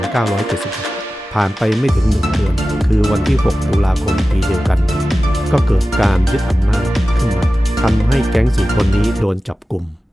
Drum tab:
CC |------------------------------------------------|x-----------------------------------------------|------------------------------------------------|------------------------------------------------|
HH |x--x--o--o--x-----o--x--------------------------|x--x--o--x--x--x--o--o--x--x--o--x--x--x--o--x--|x--x--o--o--x--x--o--x--x--x--o--x--x--x--o--x--|x--x--o--x--x--x--o--o--x--x--o--x--x--x--o--x--|
SH |x-----x--x--x-----x--x--------------------------|x-----x--x--x-----x--x--x-----x--x--x-----x--x--|x-----x--x--x-----x--x--x-----x--x--x-----x--x--|x-----x--x--x-----x--x--x-----x--x--x-----x--x--|
CP |x--x--x--x--x--x--x--x--------------------------|------------------------------------------------|------------------------------------------------|------------------------------------------------|
SD |------------------------------------o---o---o---|------------o--r--------------------o-----------|------------o--r--------------------o-----------|------------o--r--------------------o-----------|
BD |o-----------o-----------------------------------|o-----------o-----------o-----------o-----------|o-----------o-----------o-----------o-----------|o-----------o-----------o-----------o-----------|

CC |------------------------------------------------|
HH |x--x--o--o--x--x--o--x--x--x--o--x--x--x--o--x--|
SH |x-----x--x--x-----x--x--x-----x--x--x-----x--x--|
CP |------------------------------------------------|
SD |------------o--r--------------------o-----------|
BD |o-----------o-----------o-----------o-----------|